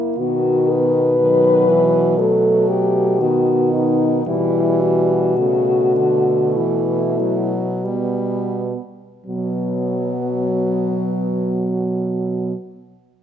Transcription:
Already playing: A#3 E4
0.18 B2 D#3 B3 F#4
0.70 B4
1.19 D#3 F#3
1.68 E3
2.18 F#3 A3 A4
2.69 G4
3.21 D#3 B3 F#4
3.73 D#4
4.26 B2 E3 G3 E4
4.81 F#4
5.38 C#3 A3
5.95 D3
6.55 E3 E4
7.19 F#3
7.85 G3 B3
9.25 B2 F#3 B3

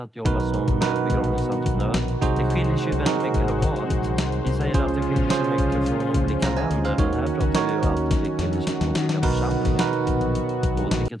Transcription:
0.25 B1 B2 D#3 F#3 B3 D#4 F#4 A#4 B4, kick, closed hi-hat
0.40 closed hi-hat
0.54 closed hi-hat
0.68 G#1, kick, closed hi-hat
0.81 D#4 F#4 A#4 B4, snare, closed hi-hat
0.96 closed hi-hat
1.10 A#1, kick, closed hi-hat
1.24 closed hi-hat
1.38 closed hi-hat
1.52 closed hi-hat
1.66 B1, kick, closed hi-hat
1.80 closed hi-hat
1.94 A#1, snare, closed hi-hat
2.08 closed hi-hat
2.21 C2 C3 G#3 D#4 F#4 G#4 C5, kick, closed hi-hat
2.36 closed hi-hat
2.50 closed hi-hat
2.64 closed hi-hat
2.78 closed hi-hat
2.92 C2, closed hi-hat
3.06 D#4 F#4 G#4 A#4, snare, closed hi-hat
3.20 closed hi-hat
3.34 G#1, kick, closed hi-hat
3.48 closed hi-hat
3.62 kick, closed hi-hat
3.76 closed hi-hat
3.90 A#1, kick, closed hi-hat
4.04 closed hi-hat
4.18 C2, snare, closed hi-hat
4.32 closed hi-hat
4.46 C2, closed hi-hat
4.61 closed hi-hat
4.74 C#2 C#3 F3 G#3 C#4 F4 G#4 C5, kick, closed hi-hat
4.88 closed hi-hat
5.02 closed hi-hat
5.16 A#1, kick, closed hi-hat
5.30 C#4 F4 G#4 C5, snare, closed hi-hat
5.44 closed hi-hat
5.58 C2, kick, closed hi-hat
5.72 closed hi-hat
5.86 closed hi-hat
6.00 closed hi-hat
6.14 C#2, kick, closed hi-hat
6.28 closed hi-hat
6.42 C2 F5 A#5, snare, closed hi-hat
6.57 D#5 G#5, closed hi-hat
6.71 D2, closed hi-hat
6.85 C5 F5, closed hi-hat
6.98 D#2 D#3 F#3 C#4 D#4 F#4 A#4 C#5, kick, closed hi-hat
7.13 closed hi-hat
7.26 closed hi-hat
7.41 C#2, kick, closed hi-hat
7.54 D#4 F#4 A#4 C#5, snare, closed hi-hat
7.69 closed hi-hat
7.83 D#2, kick, closed hi-hat
7.97 closed hi-hat
8.11 kick, snare, closed hi-hat
8.25 closed hi-hat
8.39 F2, snare, closed hi-hat
8.53 closed hi-hat
8.67 muted fretless electric bass stroke, snare, closed hi-hat
8.81 D#2, snare, closed hi-hat
8.95 D#3, snare, closed hi-hat
9.09 snare, closed hi-hat
9.23 B1 B2 B3 D#4 F#4 A#4 B4, kick, crash
9.37 closed hi-hat
9.51 closed hi-hat
9.65 G#1, kick, closed hi-hat
9.79 D#4 F#4 A#4 B4, snare, closed hi-hat
9.93 closed hi-hat
10.07 A#1, kick, closed hi-hat
10.21 closed hi-hat
10.35 closed hi-hat
10.49 closed hi-hat
10.63 B1, kick, closed hi-hat
10.77 closed hi-hat
10.91 A#1, snare, closed hi-hat

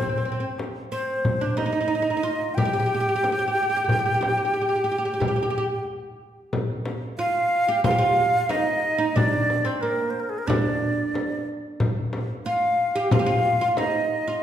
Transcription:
Already playing: C5
0.02 C4
0.09 C4
0.18 C4
0.25 C4
0.32 C4
0.40 C4
0.59 darbuka tek, frame drum
0.75 darbuka ka
0.92 C4 C5
1.25 darbuka dum, frame drum
1.41 D4
1.57 D#4 D#5, darbuka tek, frame drum
1.66 D#4
1.73 D#4
1.81 D#4
1.88 D#4
1.95 D#4
2.02 D#4
2.08 D#4, darbuka ka
2.17 D#4
2.23 F4
2.55 G4 G5, darbuka dum, frame drum
2.65 G4
2.73 G4
2.80 G4
2.86 G4
2.94 G4
3.00 G4
3.09 G4
3.16 G4
3.23 G4, darbuka tek, frame drum
3.32 G4
3.39 G4, darbuka ka
3.48 G4
3.55 G4
3.63 G4
3.70 G4
3.76 G4
3.84 G4, darbuka dum
3.89 G4, frame drum
3.99 G4
4.06 G4
4.14 G4
4.21 G4, darbuka tek, frame drum
4.30 G4
4.37 G4
4.45 G4
4.54 G4
4.61 G4
4.69 G4
4.76 G4
4.84 G4
4.92 G4
4.98 G4
5.05 G4
5.14 G4
5.20 G4, darbuka dum, frame drum
5.28 G4
5.36 G4
5.43 G4
5.50 G4
5.55 G4, darbuka ka
6.53 frame drum, darbuka dum
6.86 frame drum
7.18 F4 F5
7.68 G4
7.84 F4 F5, frame drum, darbuka dum
7.91 G4
7.98 F4
8.18 darbuka ka
8.49 D#4 D#5, darbuka tek, frame drum
8.98 D#4
9.16 D4 D5, darbuka dum, frame drum
9.50 darbuka tek, frame drum
9.65 C4 C5
9.81 A#3 A#4
10.10 C5
10.20 A#4
10.29 G#4
10.38 A#4
10.47 D4 D5, darbuka dum, frame drum
10.82 darbuka ka
11.14 darbuka tek, frame drum
11.80 frame drum, darbuka dum
12.13 darbuka tek, frame drum
12.46 F4 F5
12.96 G4
13.11 F4 F5, frame drum, darbuka dum
13.19 G4
13.26 F4
13.46 darbuka ka
13.61 F4
13.77 D#4 D#5, darbuka tek, frame drum
14.28 F4

